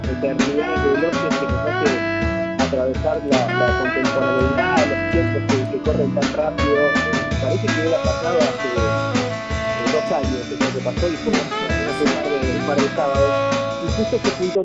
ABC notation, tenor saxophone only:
X:1
M:4/4
L:1/8
Q:1/4=165
K:A
V:1 name="Tenor saxophone"
z3 F2 E C C- | C F E4 z2 | z3 F2 E C C- | C F E4 z2 |
z4 c d3 | z2 E C2 B,2 A, | C2 B, A,4- A,- | A, z6 A |
E =G E G E G E C- | C4- C z3 |]